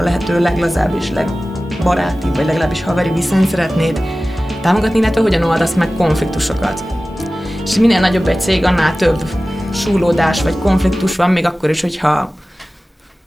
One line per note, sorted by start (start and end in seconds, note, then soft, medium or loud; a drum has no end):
0.00 0.75 D3 medium
0.00 0.75 G3 medium
0.00 0.77 A#3 medium
0.00 1.77 A#3 medium
0.00 1.78 D4 medium
0.00 0.77 E4 medium
0.00 1.78 E4 medium
0.00 1.79 A4 medium
0.08 0.40 F#1 medium
0.08 0.21 A4 medium
0.08 kick medium
0.08 closed hi-hat soft
0.20 0.48 A4 medium
0.20 snare medium
0.20 closed hi-hat medium
0.35 closed hi-hat soft
0.48 0.69 E1 medium
0.48 0.62 G4 medium
0.48 kick medium
0.48 closed hi-hat medium
0.63 closed hi-hat soft
0.74 0.97 G1 medium
0.74 1.81 G2 medium
0.74 1.81 D3 medium
0.74 1.82 G3 medium
0.74 kick medium
0.74 closed hi-hat medium
0.78 1.83 A#3 medium
0.78 1.84 E4 medium
0.90 1.01 A4 medium
1.01 1.23 A1 medium
1.01 closed hi-hat medium
1.15 1.42 A#4 medium
1.15 closed hi-hat soft
1.28 1.49 A#1 loud
1.28 closed hi-hat medium
1.42 closed hi-hat soft
1.54 1.76 C#2 medium
1.54 closed hi-hat medium
1.70 snare medium
1.70 closed hi-hat soft
1.79 2.15 D2 medium
1.79 2.34 D3 medium
1.79 2.35 F#3 medium
1.79 3.91 A3 medium
1.79 3.92 C#4 medium
1.79 3.93 E4 medium
1.79 2.07 F#4 medium
1.79 kick loud
1.79 closed hi-hat medium
1.84 2.36 A3 medium
1.84 2.37 C#4 medium
1.84 3.94 F#4 medium
1.97 closed hi-hat soft
2.08 kick medium
2.08 closed hi-hat medium
2.22 2.55 C#2 medium
2.22 2.34 A4 medium
2.22 kick medium
2.22 closed hi-hat soft
2.35 2.88 D3 medium
2.35 2.88 F#3 medium
2.35 2.89 A3 medium
2.35 2.90 C#4 medium
2.35 2.61 A4 medium
2.35 snare medium
2.35 closed hi-hat medium
2.50 closed hi-hat soft
2.62 2.84 F#1 medium
2.62 2.77 F#4 medium
2.62 kick medium
2.62 closed hi-hat medium
2.77 closed hi-hat soft
2.89 3.10 B1 medium
2.89 3.72 D3 medium
2.89 3.70 F#3 medium
2.89 3.69 A3 medium
2.89 3.67 C#4 medium
2.89 closed hi-hat medium
3.04 3.15 A4 medium
3.16 3.37 C#2 medium
3.16 closed hi-hat medium
3.29 3.42 C#5 medium
3.29 closed hi-hat soft
3.42 3.64 D2 medium
3.42 snare loud
3.42 closed hi-hat medium
3.69 3.91 C#2 medium
3.69 3.95 F#3 soft
3.69 3.97 A3 soft
3.69 3.96 C#4 medium
3.69 3.84 D5 medium
3.69 closed hi-hat medium
3.84 closed hi-hat soft
3.94 4.29 D2 loud
3.94 5.03 F#3 medium
3.94 5.53 A3 medium
3.94 5.54 C#4 medium
3.94 5.54 E4 medium
3.94 4.22 F#4 medium
3.94 kick loud
3.94 closed hi-hat medium
3.98 5.05 A3 medium
3.98 5.05 C#4 medium
3.98 5.55 F#4 medium
4.11 closed hi-hat soft
4.23 kick medium
4.23 closed hi-hat medium
4.37 4.69 C#2 medium
4.37 4.49 A4 medium
4.37 kick loud
4.37 closed hi-hat medium
4.49 4.75 A4 medium
4.49 snare loud
4.49 closed hi-hat medium
4.64 closed hi-hat soft
4.76 4.98 F#1 medium
4.76 4.91 F#4 medium
4.76 kick medium
4.76 closed hi-hat medium
4.91 closed hi-hat soft
5.02 5.25 B1 medium
5.02 6.10 D3 medium
5.02 6.11 F#3 medium
5.02 6.12 A3 medium
5.02 kick medium
5.02 closed hi-hat medium
5.07 6.13 C#4 medium
5.18 5.30 A4 medium
5.29 5.51 C#2 medium
5.29 kick medium
5.29 closed hi-hat medium
5.43 5.70 C#5 medium
5.43 closed hi-hat soft
5.56 5.78 D2 medium
5.56 6.10 A3 medium
5.56 6.11 C#4 medium
5.56 6.10 E4 medium
5.56 6.11 F#4 medium
5.56 snare loud
5.56 closed hi-hat medium
5.83 6.05 F#1 medium
5.83 closed hi-hat medium
5.98 closed hi-hat soft
6.08 6.44 G1 loud
6.08 7.17 D3 medium
6.08 7.17 G3 medium
6.08 8.20 A#3 medium
6.08 8.21 D4 medium
6.08 8.21 E4 medium
6.08 6.36 G4 loud
6.08 kick loud
6.08 closed hi-hat medium
6.13 7.17 A#3 medium
6.13 7.18 E4 medium
6.13 8.22 A4 medium
6.25 closed hi-hat soft
6.37 kick medium
6.37 closed hi-hat medium
6.51 6.83 F#1 medium
6.51 6.63 A4 medium
6.51 kick medium
6.51 closed hi-hat medium
6.63 6.90 A4 medium
6.63 snare loud
6.63 closed hi-hat medium
6.78 closed hi-hat soft
6.90 7.24 E1 medium
6.90 7.05 G4 medium
6.90 kick medium
6.90 closed hi-hat medium
7.05 closed hi-hat soft
7.17 7.98 G2 medium
7.17 8.00 D3 medium
7.17 7.98 G3 medium
7.17 7.98 A#3 medium
7.17 7.96 E4 medium
7.17 closed hi-hat medium
7.32 7.44 A4 medium
7.45 7.73 G1 medium
7.45 closed hi-hat medium
7.58 7.71 A#4 medium
7.58 closed hi-hat soft
7.71 7.93 A1 medium
7.71 snare loud
7.71 closed hi-hat medium
7.97 8.20 F#1 medium
7.97 8.25 G3 soft
7.97 8.25 A#3 soft
7.97 8.24 E4 medium
7.97 8.12 D5 medium
7.97 closed hi-hat medium
8.13 closed hi-hat soft
8.22 8.58 G1 loud
8.22 9.32 D3 medium
8.22 9.32 G3 medium
8.22 10.34 A#3 medium
8.22 10.35 D4 medium
8.22 10.36 E4 medium
8.22 8.50 G4 medium
8.22 kick loud
8.22 closed hi-hat medium
8.27 9.33 A#3 medium
8.27 9.34 E4 medium
8.27 10.36 A4 medium
8.39 closed hi-hat soft
8.51 kick medium
8.51 closed hi-hat medium
8.65 8.98 F#1 medium
8.65 8.77 A4 medium
8.65 kick medium
8.65 closed hi-hat medium
8.78 9.04 A4 medium
8.78 snare loud
8.78 closed hi-hat medium
8.93 closed hi-hat soft
9.05 9.27 E1 medium
9.05 9.19 G4 medium
9.05 kick medium
9.05 closed hi-hat medium
9.20 closed hi-hat soft
9.30 9.54 G1 medium
9.30 10.38 G2 medium
9.30 10.37 D3 medium
9.30 10.40 G3 medium
9.30 kick medium
9.30 closed hi-hat medium
9.35 10.41 A#3 medium
9.35 10.41 E4 medium
9.47 9.58 A4 medium
9.59 9.80 A1 medium
9.59 closed hi-hat medium
9.73 9.99 A#4 medium
9.73 closed hi-hat soft
9.85 10.07 A#1 loud
9.85 snare loud
9.85 closed hi-hat medium
10.00 closed hi-hat soft
10.12 10.34 C#2 medium
10.12 snare soft
10.12 closed hi-hat medium
10.27 closed hi-hat soft
10.37 11.04 D2 loud
10.37 11.13 D3 medium
10.37 11.13 F#3 medium
10.37 11.13 C#4 medium
10.37 11.13 E4 medium
10.37 11.13 F#4 medium
10.37 11.13 A4 medium
10.37 11.13 F#5 medium
10.37 11.13 C#6 medium
10.37 11.13 D6 medium
10.37 kick loud
10.37 closed hi-hat medium
10.37 crash loud
10.42 11.13 A3 loud
10.42 11.13 C#4 medium
10.42 11.13 A4 medium
10.54 closed hi-hat soft
10.66 kick loud
10.66 closed hi-hat medium
10.80 kick loud
10.80 closed hi-hat medium
10.92 snare loud
10.92 clap medium
10.92 closed hi-hat medium
11.07 closed hi-hat soft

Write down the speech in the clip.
lehető leglazább és legbaráti, vagy legalábbis haveri viszonyt szeretnéd támogatni, illetve hogyan oldasz meg konfliktusokat. És minél nagyobb egy cég, annál több súlódás vagy konfliktus van, még akkor is, hogyha